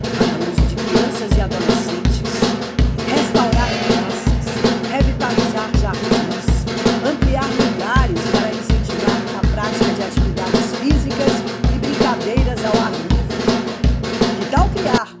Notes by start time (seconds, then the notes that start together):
0.03 snare
0.12 snare
0.20 snare, hi-hat pedal
0.40 snare
0.58 kick, snare
0.76 snare
0.86 snare
0.95 snare, hi-hat pedal
1.13 snare
1.31 kick, snare
1.50 snare
1.59 snare
1.69 snare, hi-hat pedal
1.87 snare
2.05 kick, snare
2.24 snare
2.33 snare
2.42 snare, hi-hat pedal
2.60 snare
2.78 kick, snare
2.97 snare
3.07 snare
3.16 snare, hi-hat pedal
3.35 snare
3.52 kick, snare, crash
3.71 snare
3.81 snare
3.89 snare, hi-hat pedal
4.08 snare
4.27 kick, snare
4.46 snare
4.55 snare
4.64 snare, hi-hat pedal
4.82 snare
5.00 kick, snare
5.19 snare
5.28 snare
5.38 snare, hi-hat pedal
5.56 snare
5.74 kick, snare
5.92 snare
6.02 snare
6.11 snare, hi-hat pedal
6.30 snare
6.48 kick, snare
6.66 snare
6.76 snare
6.85 snare, hi-hat pedal
7.04 snare
7.22 kick, snare
7.41 snare
7.50 snare
7.59 snare, hi-hat pedal
7.78 snare
7.96 kick, snare
8.15 snare
8.24 snare
8.34 snare, hi-hat pedal
8.51 snare
8.70 kick, snare
8.88 snare
8.98 snare
9.07 snare, hi-hat pedal
9.26 snare
9.43 kick, snare
9.62 snare
9.71 snare
9.81 snare, hi-hat pedal
9.99 snare
10.17 kick, snare
10.36 snare
10.45 snare
10.54 snare, hi-hat pedal
10.72 snare
10.90 kick, snare
11.09 snare
11.19 snare
11.27 snare, hi-hat pedal
11.46 snare
11.64 kick, snare
11.82 snare
11.92 snare
12.00 snare, hi-hat pedal
12.19 snare
12.37 kick, snare
12.56 snare
12.65 snare
12.73 snare, hi-hat pedal
12.92 snare
13.10 kick, snare
13.29 snare
13.39 snare
13.48 snare, hi-hat pedal
13.66 snare
13.84 kick, snare
14.02 snare
14.12 snare
14.21 snare, hi-hat pedal
14.40 snare
14.57 kick, snare
14.76 snare
14.85 snare
14.94 snare, hi-hat pedal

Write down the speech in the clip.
para uso de crianças e adolescentes. Restaurar praças, revitalizar jardins, ampliar lugares para incentivar a prática de atividades físicas e brincadeiras ao ar livre que tal criar